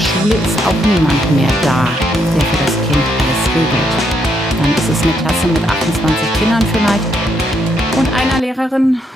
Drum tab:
CC |x---------------|----------------|----------------|----------------|
RD |----------------|----------------|x-x-x-x-x-x-x-x-|x-x-x-x-x-x-x-x-|
HH |----o---o---o---|o---o---o-------|----------------|----------------|
SD |----o------oo---|---oo---------o-|----oo------o--o|----oo------o--o|
T1 |----------------|------------o---|----------------|----------------|
BD |o-oo-ooooo-o---o|o-oo--o-o-o----o|o-oo--o-oooo-oo-|o-oo--oooo-o-ooo|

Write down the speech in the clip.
Schule ist auch niemand mehr da, der für das Kind alles regelt. Dann ist es eine Klasse mit 28 Kindern vielleicht und einer Lehrerin.